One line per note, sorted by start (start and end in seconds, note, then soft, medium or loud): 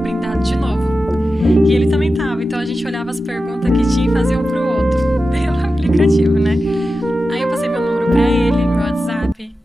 0.00 1.38 F3 medium
0.00 1.39 A#3 medium
0.00 1.40 C4 medium
0.00 1.42 D4 soft
0.00 0.74 F4 medium
0.00 1.43 A4 medium
0.34 1.04 C2 medium
0.72 1.45 A4 medium
1.08 1.41 D2 medium
1.40 3.60 F3 medium
1.40 3.62 A#3 medium
1.45 2.14 D#2 loud
1.45 3.63 D4 medium
1.45 3.64 D#4 medium
1.50 1.53 F#4 medium
1.56 3.68 G4 medium
2.19 2.26 A#1 soft
3.33 3.66 G4 medium
3.63 4.37 A#1 loud
3.63 5.83 F3 medium
3.63 5.84 A#3 soft
3.68 5.85 C4 medium
3.68 5.86 D4 medium
3.68 4.08 A4 medium
3.72 5.87 A4 medium
4.07 4.27 A#4 medium
4.26 4.42 C5 medium
4.41 4.48 C2 medium
4.41 5.19 C5 medium
4.78 5.53 C2 medium
5.18 5.90 F4 medium
5.52 5.85 D2 medium
5.84 8.05 F3 medium
5.84 8.06 A#3 medium
5.88 6.59 D#2 loud
5.88 8.07 D4 medium
5.88 8.08 D#4 medium
5.93 5.97 F4 medium
6.00 8.13 G4 medium
6.63 6.70 A#1 soft
6.63 6.99 G4 medium
7.02 7.35 A#4 medium
7.39 7.59 C5 loud
7.58 7.78 D5 loud
7.76 8.52 A#4 loud
8.07 9.32 F3 medium
8.07 9.32 A#3 medium
8.11 8.81 A#1 loud
8.11 9.32 C4 medium
8.11 9.32 D4 medium
8.16 9.32 A5 medium
8.51 9.23 D5 medium
8.86 8.93 C2 medium
9.22 9.32 C2 medium